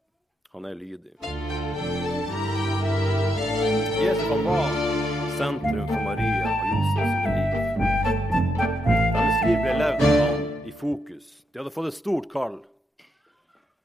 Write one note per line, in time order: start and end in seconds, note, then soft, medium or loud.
1.22 1.73 D2 soft
1.22 1.74 D3 soft
1.22 1.73 F4 soft
1.22 2.27 A4 soft
1.22 1.30 F5 soft
1.49 1.57 G5 soft
1.75 2.31 F1 soft
1.75 2.31 F2 soft
1.75 2.31 D4 soft
1.75 2.03 G5 soft
2.04 2.30 A5 soft
2.31 3.35 G1 soft
2.31 3.35 G2 soft
2.31 2.83 E4 soft
2.31 2.83 G4 soft
2.31 2.85 A#4 soft
2.31 2.57 A#5 medium
2.57 2.84 G5 medium
2.84 3.36 E4 soft
2.84 3.37 G4 soft
2.84 3.36 A#4 soft
2.84 3.36 E5 medium
3.37 3.88 A1 medium
3.37 3.88 A2 medium
3.37 3.89 D4 soft
3.37 3.88 A4 soft
3.37 4.47 A4 medium
3.37 3.64 F5 medium
3.64 3.90 G5 medium
3.91 4.48 A1 medium
3.91 4.48 A2 soft
3.91 4.20 C#4 medium
3.91 4.50 A#4 soft
3.91 3.99 G5 medium
4.19 4.31 E4 soft
4.19 4.27 E5 medium
4.49 5.43 D2 soft
4.49 5.43 D3 soft
4.49 5.36 F4 soft
4.49 5.42 F4 soft
4.49 5.42 A4 soft
4.49 5.33 D5 medium
5.63 6.07 D2 medium
5.63 5.70 F5 medium
5.90 6.11 A3 medium
5.90 6.11 A4 medium
5.90 6.11 D5 soft
5.90 6.15 G5 medium
6.16 6.61 A1 medium
6.16 6.61 A2 medium
6.16 6.47 G5 medium
6.45 6.66 A3 medium
6.45 6.66 A4 medium
6.45 6.66 D5 medium
6.45 6.74 A5 medium
6.73 7.15 G1 medium
6.73 7.15 G2 medium
6.73 6.99 A#5 medium
6.98 7.20 A#3 medium
6.98 7.19 G4 medium
6.98 7.19 E5 medium
6.98 7.27 G5 medium
7.25 7.68 G1 medium
7.25 7.69 G2 medium
7.25 7.78 E5 medium
7.53 7.73 A#3 medium
7.53 7.73 G4 medium
7.53 7.73 E5 medium
7.78 8.21 G1 medium
7.78 8.21 G2 medium
7.78 8.04 G5 medium
8.04 8.26 A3 medium
8.04 8.26 A4 medium
8.04 8.25 C#5 medium
8.04 8.10 A5 medium
8.32 8.76 F1 medium
8.32 8.76 F2 medium
8.32 8.38 A5 medium
8.58 8.80 A3 medium
8.58 8.80 A4 medium
8.58 8.81 D5 medium
8.58 8.65 G5 loud
8.85 9.32 A1 loud
8.85 9.32 A2 medium
8.85 9.13 F5 loud
9.13 9.37 A3 medium
9.13 9.37 A4 medium
9.13 9.37 D5 medium
9.13 9.44 A5 medium
9.43 9.89 A1 medium
9.43 9.90 A2 medium
9.43 10.00 E5 medium
9.72 9.94 A3 medium
9.72 9.94 G4 medium
9.72 9.93 C#5 medium
10.00 10.32 D2 medium
10.00 10.32 D3 medium
10.00 10.32 A3 medium
10.00 10.32 F4 medium
10.00 10.32 D5 medium